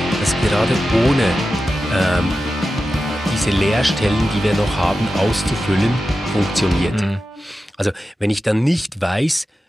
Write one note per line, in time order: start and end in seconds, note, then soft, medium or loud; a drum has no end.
0.00 0.10 F2 medium
0.00 0.11 C3 medium
0.00 0.11 F3 loud
0.00 0.11 A3 medium
0.00 0.11 C4 medium
0.00 1.37 C4 loud
0.10 0.22 F1 medium
0.10 0.26 F2 loud
0.10 0.26 C3 loud
0.10 0.25 F3 loud
0.10 0.41 F3 medium
0.10 0.42 A3 medium
0.10 0.43 C4 medium
0.10 snare loud
0.10 crash medium
0.14 0.43 F4 medium
0.26 0.38 F1 medium
0.26 0.40 F2 medium
0.26 0.41 C3 medium
0.26 0.42 F3 medium
0.26 kick medium
0.42 0.54 F1 loud
0.42 0.57 F2 medium
0.42 0.56 C3 medium
0.42 0.88 F3 loud
0.42 0.56 F3 loud
0.42 0.89 A3 loud
0.42 0.88 C4 loud
0.42 0.87 F4 loud
0.42 kick loud
0.42 crash medium
0.57 0.70 F1 medium
0.57 0.72 F2 medium
0.57 0.73 C3 medium
0.57 0.73 F3 loud
0.73 0.85 F1 loud
0.73 0.88 F2 medium
0.73 0.88 C3 medium
0.73 0.88 F3 medium
0.73 snare loud
0.73 crash medium
0.88 1.01 F1 medium
0.88 1.02 F2 medium
0.88 1.03 C3 loud
0.88 1.03 F3 loud
0.88 1.37 F3 medium
0.88 1.36 A3 medium
0.88 1.36 C4 medium
0.88 1.35 F4 medium
0.88 kick medium
1.03 1.17 F1 loud
1.03 1.20 F2 loud
1.03 1.19 C3 loud
1.03 1.19 F3 loud
1.03 kick medium
1.03 snare medium
1.20 1.32 F1 medium
1.20 1.36 F2 medium
1.20 1.36 C3 medium
1.20 1.35 F3 medium
1.36 1.48 A1 medium
1.36 1.51 A2 loud
1.36 1.51 E3 loud
1.36 1.52 A3 loud
1.36 snare medium
1.51 1.64 C2 medium
1.51 1.66 C3 loud
1.51 1.67 G3 medium
1.51 1.67 C4 loud
1.51 snare medium
1.66 1.95 D2 medium
1.66 1.84 D3 loud
1.66 1.83 A3 medium
1.66 1.82 D4 loud
1.66 kick loud
1.66 open hi-hat medium
1.83 1.98 D3 medium
1.83 1.98 A3 medium
1.83 1.99 D4 medium
1.98 2.27 D2 medium
1.98 2.16 D3 loud
1.98 2.15 A3 medium
1.98 2.14 D4 loud
1.98 snare loud
1.98 open hi-hat medium
2.14 2.29 D3 medium
2.14 2.29 A3 medium
2.14 2.31 D4 medium
2.14 kick medium
2.30 2.58 D2 medium
2.30 2.45 D3 medium
2.30 2.44 A3 medium
2.30 2.45 D4 loud
2.30 kick medium
2.30 open hi-hat medium
2.45 2.60 D3 medium
2.45 2.60 A3 medium
2.45 2.62 D4 medium
2.62 2.77 C3 medium
2.62 2.77 D3 loud
2.62 2.77 A3 loud
2.62 2.77 D4 loud
2.62 snare loud
2.62 open hi-hat medium
2.78 2.92 D2 medium
2.78 2.92 D3 medium
2.78 2.93 A3 medium
2.78 2.95 D4 medium
2.78 kick medium
2.93 3.07 D2 medium
2.93 3.10 D3 loud
2.93 3.10 A3 loud
2.93 3.10 D4 medium
2.93 kick medium
2.93 open hi-hat medium
3.10 3.23 D2 medium
3.10 3.24 D3 medium
3.10 3.25 A3 medium
3.10 3.26 D4 medium
3.25 3.40 D2 medium
3.25 3.41 D3 medium
3.25 3.41 A3 loud
3.25 3.42 D4 loud
3.25 snare loud
3.25 open hi-hat medium
3.41 3.55 D2 medium
3.41 3.56 D3 medium
3.41 3.56 A3 medium
3.41 3.58 D4 medium
3.41 kick medium
3.57 3.71 D2 medium
3.57 3.73 D3 medium
3.57 3.72 A3 loud
3.57 3.73 D4 loud
3.57 kick medium
3.57 open hi-hat soft
3.73 3.87 D2 medium
3.73 3.88 D3 medium
3.73 3.88 A3 medium
3.73 3.89 D4 medium
3.88 4.02 D2 medium
3.88 4.04 D3 loud
3.88 4.04 A3 loud
3.88 4.04 D4 loud
3.88 snare loud
3.88 open hi-hat medium
4.04 4.18 D2 medium
4.04 4.19 D3 medium
4.04 4.19 A3 medium
4.04 7.34 D4 medium
4.04 kick medium
4.20 4.47 G1 loud
4.20 4.35 G2 medium
4.20 4.34 D3 medium
4.20 4.34 G3 medium
4.20 kick loud
4.20 open hi-hat medium
4.35 4.51 G2 medium
4.35 4.51 D3 medium
4.35 4.52 G3 medium
4.51 4.79 G1 medium
4.51 4.68 G2 medium
4.51 4.67 D3 medium
4.51 4.67 G3 loud
4.51 snare loud
4.51 open hi-hat medium
4.67 4.82 G2 medium
4.67 4.82 D3 medium
4.67 4.83 G3 medium
4.67 kick medium
4.82 5.10 G1 medium
4.82 4.99 G2 loud
4.82 4.98 D3 medium
4.82 4.98 G3 loud
4.82 kick medium
4.82 open hi-hat soft
4.98 5.13 G2 medium
4.98 5.13 D3 medium
4.98 5.14 G3 medium
5.13 5.28 F2 medium
5.13 5.30 G2 medium
5.13 5.29 D3 medium
5.13 5.29 G3 loud
5.13 snare loud
5.13 open hi-hat medium
5.30 5.44 G1 medium
5.30 5.44 G2 medium
5.30 5.44 D3 medium
5.30 5.45 G3 medium
5.30 kick medium
5.45 5.59 G1 medium
5.45 5.60 G2 medium
5.45 5.60 D3 medium
5.45 5.60 G3 medium
5.45 kick medium
5.45 snare medium
5.61 5.75 G1 medium
5.61 5.75 G2 medium
5.61 5.75 D3 medium
5.61 5.76 G3 medium
5.76 5.90 G1 medium
5.76 5.92 G2 medium
5.76 5.92 D3 medium
5.76 5.91 G3 medium
5.76 snare medium
5.92 6.07 G1 medium
5.92 6.06 G2 medium
5.92 6.07 D3 medium
5.92 6.08 G3 medium
6.07 6.22 G1 medium
6.07 6.23 G2 medium
6.07 6.23 D3 medium
6.07 6.22 G3 medium
6.07 kick medium
6.07 snare medium
6.23 6.38 G1 medium
6.23 6.38 G2 medium
6.23 6.39 D3 medium
6.23 6.40 G3 medium
6.23 snare medium
6.40 6.53 G1 medium
6.40 6.56 G2 medium
6.40 6.55 D3 loud
6.40 6.55 G3 loud
6.40 snare medium
6.56 6.69 G1 medium
6.56 6.69 G2 medium
6.56 6.71 D3 medium
6.56 6.71 G3 medium
6.56 snare medium
6.71 6.86 G1 medium
6.71 6.84 G2 medium
6.71 6.84 D3 medium
6.71 6.84 G3 medium
6.71 kick loud
6.71 crash medium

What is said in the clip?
das gerade ohne ähm, diese Leerstellen, die wir noch haben, auszufüllen, funktioniert. Mhm. Also wenn ich dann nicht weiß,